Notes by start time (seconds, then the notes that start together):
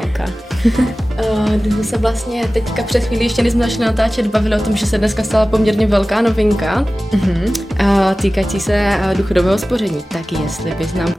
0.02 D2 D4 F4 A4 C5 F5 D6, kick, closed hi-hat, ride, shaker
0.15 cross-stick, closed hi-hat
0.27 open hi-hat, ride, shaker
0.39 closed hi-hat, shaker
0.51 kick, snare, closed hi-hat, ride, shaker
0.63 closed hi-hat
0.74 D2 D3 F3 A3 C4 E4, muted clean electric guitar stroke, open hi-hat, ride, shaker
0.87 muted clean electric guitar stroke, closed hi-hat, shaker
0.98 A1 D3 F3 A3 C4 E4, muted clean electric guitar stroke, kick, closed hi-hat, ride, shaker
1.10 D4 F4 A4 D5, closed hi-hat
1.23 C2, open hi-hat, ride, shaker
1.35 D2, muted clean electric guitar stroke, closed hi-hat, shaker
1.46 D3 F3 A3 C4 D4 E4 F4 A4 D5, kick, snare, closed hi-hat, ride, shaker
1.59 closed hi-hat
1.70 A1 D3 F3 A3 C4 E4, muted clean electric guitar stroke, open hi-hat, ride, shaker
1.83 G2, closed hi-hat, shaker
1.94 A1 E4 G4 A4 C5 G5 C6, kick, closed hi-hat, ride, shaker
2.07 cross-stick, closed hi-hat
2.19 open hi-hat, ride, shaker
2.31 closed hi-hat, shaker
2.43 kick, snare, closed hi-hat, ride, shaker
2.55 closed hi-hat
2.66 A1 E3 G3 A3 C4 E4, muted clean electric guitar stroke, open hi-hat, ride, shaker
2.79 muted clean electric guitar stroke, closed hi-hat, shaker
2.90 A2 E3 G3 A3 C4 E4, muted clean electric guitar stroke, kick, closed hi-hat, ride, shaker
3.03 A1 E4 G4 A4 D5, closed hi-hat
3.15 A1, open hi-hat, ride, shaker
3.27 A1, muted clean electric guitar stroke, closed hi-hat, shaker
3.38 A2 E3 G3 A3 C4 E4 G4 A4 C5, kick, snare, closed hi-hat, ride, shaker
3.51 G1, closed hi-hat
3.62 A2 E3 G3 A3 C4 E4, muted clean electric guitar stroke, open hi-hat, ride, shaker
3.75 closed hi-hat, shaker
3.86 D2 D4 F4 A4 C5 F5 D6, kick, closed hi-hat, ride, shaker
3.99 cross-stick, closed hi-hat
4.11 open hi-hat, ride, shaker
4.23 closed hi-hat, shaker
4.35 kick, snare, closed hi-hat, ride, shaker
4.47 closed hi-hat
4.58 D2 D3 F3 A3 C4 E4, muted clean electric guitar stroke, open hi-hat, ride, shaker
4.71 muted clean electric guitar stroke, closed hi-hat, shaker
4.83 A1 D3 F3 A3 C4 E4, muted clean electric guitar stroke, kick, closed hi-hat, ride, shaker
4.95 D4 F4 A4 C5, closed hi-hat
5.07 C2, open hi-hat, ride, shaker
5.19 D2, muted clean electric guitar stroke, closed hi-hat, shaker
5.30 D3 F3 A3 C4 D4 E4 F4 A4 C5, kick, snare, closed hi-hat, ride, shaker
5.44 closed hi-hat
5.54 A1 D3 F3 A3 C4 E4, muted clean electric guitar stroke, open hi-hat, ride, shaker
5.67 G2, closed hi-hat, shaker
5.79 A1 E4 G4 A4 C5 G5 C6, kick, closed hi-hat, ride, shaker
5.92 cross-stick, closed hi-hat
6.03 open hi-hat, ride, shaker
6.16 closed hi-hat, shaker
6.27 kick, snare, closed hi-hat, ride, shaker
6.39 closed hi-hat
6.50 A1 E3 G3 A3 C4 E4, muted clean electric guitar stroke, open hi-hat, ride, shaker
6.63 muted clean electric guitar stroke, closed hi-hat, shaker
6.74 A2 E3 G3 A3 C4 E4, muted clean electric guitar stroke, kick, closed hi-hat, ride, shaker
6.87 A1 E4 G4 A4 C5, closed hi-hat
6.99 A1, open hi-hat, ride, shaker
7.11 A1, muted clean electric guitar stroke, closed hi-hat, shaker
7.22 E3 G3 A3 C4 E4 G4 A4 C5, kick, snare, closed hi-hat, ride, shaker
7.35 D2, closed hi-hat
7.47 A1 E3 G3 A3 C4 E4, muted clean electric guitar stroke, open hi-hat, ride, shaker
7.59 closed hi-hat, shaker
7.71 D2 D4 F4 A4 C5 F5 D6, kick, closed hi-hat, ride, shaker
7.83 cross-stick, closed hi-hat
7.95 open hi-hat, ride, shaker
8.07 closed hi-hat, shaker
8.19 kick, snare, closed hi-hat, ride, shaker
8.31 closed hi-hat
8.42 D2 D3 F3 A3 C4 E4, muted clean electric guitar stroke, open hi-hat, ride, shaker
8.55 muted clean electric guitar stroke, closed hi-hat, shaker
8.66 A1 D3 F3 A3 C4 E4, muted clean electric guitar stroke, kick, closed hi-hat, ride, shaker
8.79 D4 F4 A4 D5, closed hi-hat
8.91 C2, open hi-hat, ride, shaker
9.03 D2, muted clean electric guitar stroke, closed hi-hat, shaker
9.14 D3 F3 A3 C4 D4 E4 F4 A4 C5, kick, snare, closed hi-hat, ride, shaker
9.27 closed hi-hat
9.39 A1 D3 F3 A3 C4 E4, muted clean electric guitar stroke, open hi-hat, ride, shaker
9.51 G2, closed hi-hat, shaker
9.62 A1 E4 G4 A4 C5 G5 C6, closed hi-hat, ride, shaker
9.75 cross-stick, closed hi-hat
9.87 open hi-hat, ride, shaker
9.99 closed hi-hat, shaker
10.11 snare, closed hi-hat, ride, shaker
10.24 closed hi-hat
10.34 A1 E3 G3 A3 C4 E4, muted clean electric guitar stroke, open hi-hat, ride, shaker
10.47 muted clean electric guitar stroke, closed hi-hat, shaker
10.58 A2 E3 G3 A3 C4 E4, muted clean electric guitar stroke, closed hi-hat, ride, shaker
10.71 A1 E4 G4 A4 D5, closed hi-hat
10.83 A1, snare, open hi-hat, ride, shaker
10.95 A1 E3 G3 A3 C4 E4, muted clean electric guitar stroke, closed hi-hat, shaker
11.06 A2 E4 G4 A4 C5, snare, closed hi-hat, ride, shaker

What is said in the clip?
oka. uh, se vlastně teďka před chvíli ještě než jsme začali natáčet, bavili o tom, že se dneska stala poměrně velká novinka uh-huh. uh, týkající se uh, důchodového spoření. Tak jestli bys nám k